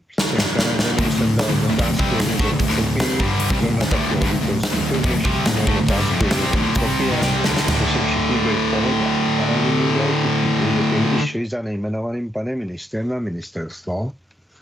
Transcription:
0.18 snare
0.38 snare
0.59 snare
0.79 snare
0.98 D2 A2, kick, open hi-hat
1.08 D2 A2, snare
1.18 D2 A2
1.39 snare, open hi-hat
1.49 D2 A2
1.69 D2 A2
1.78 F2 C3, kick, open hi-hat
1.88 D2 A2
1.98 C2 C3 G3 C4, kick
2.18 D2 A2, snare, open hi-hat
2.28 D2 A2
2.39 D2 D3 A3, kick
2.48 D2 A2
2.59 D2 A2, kick, open hi-hat
2.68 D2 A2, snare
2.79 D2 A2
3.00 snare, open hi-hat
3.19 G2 D3 G3, kick
3.40 open hi-hat
3.50 C2 C3 G3, kick
3.60 D2 A2
3.80 D2 A2, snare, open hi-hat
3.91 D2 A2 D3, kick
4.11 D2 A2
4.21 D2 A2, kick, open hi-hat
4.32 D2 A2
4.42 D2 A2
4.63 snare, open hi-hat
4.72 D2 A2
4.94 D2 A2
5.03 F2 C3, kick, open hi-hat
5.14 D2 A2
5.24 C2 C3 G3 C4, kick
5.46 D2 A2, snare, open hi-hat
5.57 D2 A2
5.67 D2 D3 A3, kick
5.78 D2 A2
5.88 G2 D3 G3, kick, open hi-hat
5.99 snare
6.10 F2 C3
6.21 D2 A2, kick
6.31 C2 C3 G3 C4, snare, open hi-hat
6.53 D2 A2 D3, kick
6.75 C2 C3 G3 C4, kick, open hi-hat
7.09 G#2 D#3
7.21 C2 C3 G3 C4, snare
7.44 D2 A2 D3, snare
7.57 snare
7.67 D2 A2, snare, floor tom, crash
7.72 D3

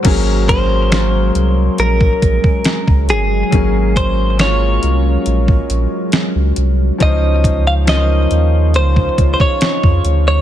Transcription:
0.03 G#1 F#3 G#3 A#3 C#4, kick, closed hi-hat, crash
0.08 G#4
0.49 C5, kick, closed hi-hat
0.90 F#3 A#3 C#4, snare, closed hi-hat
0.95 A#4
1.35 C2, closed hi-hat
1.78 A#1 A#4, closed hi-hat
2.01 kick
2.22 A#1, kick, closed hi-hat
2.44 kick
2.65 snare, closed hi-hat
2.88 C#2, kick
3.09 G1 G#4, closed hi-hat
3.51 G#1 F#3 A#3 C#4, kick, closed hi-hat
3.56 G#4
3.96 C5, kick, closed hi-hat
4.37 F#3 A#3 C#4 C#5, snare, closed hi-hat
4.42 F4
4.83 C2, closed hi-hat
5.26 A#1, closed hi-hat
5.48 kick
5.70 A#1, closed hi-hat
6.12 snare, closed hi-hat
6.35 C#2
6.56 C2, closed hi-hat
6.98 C#2 C#3 F3 C#4 D#4 F4, kick, closed hi-hat
7.02 C5 D#5
7.44 kick, closed hi-hat
7.67 F5
7.85 F3 C#4 D#4 D#5, snare, closed hi-hat
7.90 A#4
7.97 C5
8.31 D#2, closed hi-hat
8.74 C#2 C5, closed hi-hat
8.96 kick
9.18 C#2, kick, closed hi-hat
9.34 C5
9.40 C#5, kick
9.61 snare, closed hi-hat
9.83 F2, kick
10.05 D2, closed hi-hat
10.28 C#5

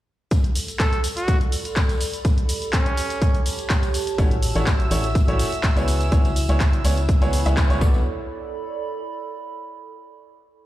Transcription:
0.31 A4, kick, closed hi-hat, tambourine, cabasa
0.44 closed hi-hat, cabasa
0.55 open hi-hat, tambourine, cabasa
0.68 closed hi-hat, tambourine, cabasa
0.79 A4, kick, clap, closed hi-hat, tambourine, cabasa
0.93 closed hi-hat, cabasa
0.98 D5
1.04 open hi-hat, tambourine, cabasa
1.17 F#4 B5, closed hi-hat, tambourine, cabasa
1.28 kick, closed hi-hat, tambourine, cabasa
1.41 closed hi-hat, cabasa
1.52 open hi-hat, tambourine, cabasa
1.65 closed hi-hat, tambourine, cabasa
1.76 kick, clap, closed hi-hat, tambourine, cabasa
1.89 closed hi-hat, tambourine, cabasa
2.01 open hi-hat, tambourine, cabasa
2.13 closed hi-hat, tambourine, cabasa
2.25 G4, kick, closed hi-hat, tambourine, cabasa
2.38 closed hi-hat, cabasa
2.49 open hi-hat, tambourine, cabasa
2.62 closed hi-hat, tambourine, cabasa
2.73 C#4, kick, clap, closed hi-hat, tambourine, cabasa
2.86 closed hi-hat, cabasa
2.96 C#5, open hi-hat, tambourine, cabasa
3.10 A5, closed hi-hat, tambourine, cabasa
3.22 kick, closed hi-hat, tambourine, cabasa
3.35 closed hi-hat, cabasa
3.46 open hi-hat, tambourine, cabasa
3.58 closed hi-hat, tambourine, cabasa
3.70 kick, clap, closed hi-hat, tambourine, cabasa
3.83 closed hi-hat, tambourine, cabasa
3.94 open hi-hat, tambourine, cabasa
4.07 closed hi-hat, tambourine, cabasa
4.18 A1 A3 C#4 E4 F#4 C#5 E6, kick, closed hi-hat, tambourine, cabasa
4.30 E5, closed hi-hat, cabasa
4.43 open hi-hat, tambourine, cabasa
4.55 A1 A3 C#4 E4 F#4 C#5, closed hi-hat, tambourine, cabasa
4.66 kick, clap, closed hi-hat, tambourine, cabasa
4.80 closed hi-hat, cabasa
4.91 A1 A3 C#4 E4 F#4 C#5, open hi-hat, tambourine, cabasa
5.03 closed hi-hat, tambourine, cabasa
5.15 kick, closed hi-hat, tambourine, cabasa
5.28 A1 A3 C#4 E4 F#4 C#5, closed hi-hat, cabasa
5.39 open hi-hat, tambourine, cabasa
5.52 closed hi-hat, tambourine, cabasa
5.63 kick, clap, closed hi-hat, tambourine, cabasa
5.76 C#2 B3 C#4 E4 G#4 C#5, closed hi-hat, tambourine, cabasa
5.88 E4, open hi-hat, tambourine, cabasa
6.01 closed hi-hat, tambourine, cabasa
6.12 C#2 B3 C#4 E4 G#4 C#5, kick, closed hi-hat, tambourine, cabasa
6.25 closed hi-hat, tambourine, cabasa
6.36 open hi-hat, tambourine, cabasa
6.49 C#2 B3 C#4 E4 G#4 C#5, closed hi-hat, tambourine, cabasa
6.60 kick, clap, closed hi-hat, tambourine, cabasa
6.73 closed hi-hat, cabasa
6.85 C#2 B3 C#4 E4 G#4 C#5 B5, open hi-hat, tambourine, cabasa
6.97 closed hi-hat, tambourine, cabasa
7.09 kick, closed hi-hat, tambourine, cabasa
7.21 C#2 B3 C#4 E4 G#4 C#5, closed hi-hat, tambourine, cabasa
7.33 open hi-hat, tambourine, cabasa
7.45 C#2 B3 C#4 E4 G#4 E5, closed hi-hat, tambourine, cabasa
7.57 kick, clap, closed hi-hat, tambourine, cabasa
7.70 C#2 B3 C#4 E4 G#4 C#5, closed hi-hat, tambourine, cabasa
7.81 B1 B3 D4 F#4 A4 D5, kick, tambourine
7.89 D5
7.94 tambourine
8.21 B5

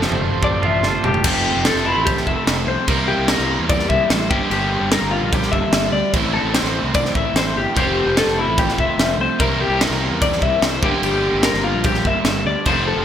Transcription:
Already playing: F2 C3 F3 A3 C4 D4 G4
0.00 F3 C5, snare
0.11 F1, floor tom, mid tom
0.22 A3
0.31 A1
0.42 D4 D5, kick, floor tom
0.62 A1 F4 E5, floor tom
0.83 G1 D4 C5, snare
1.02 F1 A3 G4, mid tom
1.14 floor tom
1.24 F1 F2 C3 F3 A3 C4 G4, kick, crash
1.55 F1
1.65 A4, snare, crash
1.74 F1, snare
1.86 E4
1.96 A1
2.05 G4, kick, crash
2.17 snare
2.26 F1 E5, kick
2.47 F1, snare, crash
2.67 C2 C5
2.87 C2 C3 G3 A#3 E4 A#4, kick, crash
3.08 G4
3.18 C2
3.28 A#4, snare, crash
3.38 C2, snare
3.59 E2
3.69 D5, kick, crash
3.79 snare
3.89 C2 E5, kick
4.09 A1 C5, snare, crash
4.31 G1 G2 D3 G3 A#3 D4 G4, kick
4.50 G1 G4, crash
4.81 G1
4.92 A#4, snare, crash
5.02 G1
5.11 F4
5.22 A#1
5.32 G4, kick, crash
5.43 snare
5.52 G1 E5, kick
5.72 G1, snare, crash
5.92 D2 D5
6.13 A1 A2 E3 A3 C4 E4 C5, kick, crash
6.34 A4
6.43 A1
6.54 C5, snare, crash
6.63 A1, snare
6.83 C2
6.94 D5, kick, crash
7.05 snare
7.14 A1 E5, kick
7.34 A1 C5, snare, crash
7.56 G1 G4
7.75 F1 F3 A3 C4 F4 G4, kick, crash
8.06 F1
8.17 A4, snare, crash
8.26 F1, snare
8.39 E4
8.47 A1
8.58 G4, kick, crash
8.69 snare
8.78 F1 E5, kick
8.98 F1, snare, crash
9.17 C2 C5
9.39 C2 C3 G3 A#3 E4 A#4, kick, crash
9.61 G4
9.68 C2
9.81 A#4, snare, crash
9.90 C2, snare
10.10 E2
10.22 D5, kick, crash
10.33 snare
10.41 C2 E5, kick
10.61 C2 C5, snare, crash
10.82 G1 G2 D3 G3 A#3 D4 G4, kick
11.02 G1 G4, crash
11.33 G1
11.43 A#4, snare, crash
11.54 G1, snare
11.64 F4
11.74 A#1
11.84 G4, kick, crash
11.95 snare
12.05 G1 E5, kick
12.24 G1, snare, crash
12.45 D2 D5
12.66 F1 F2 C3 F3 A3 C4 C5, kick, crash
12.88 A4
12.96 F1

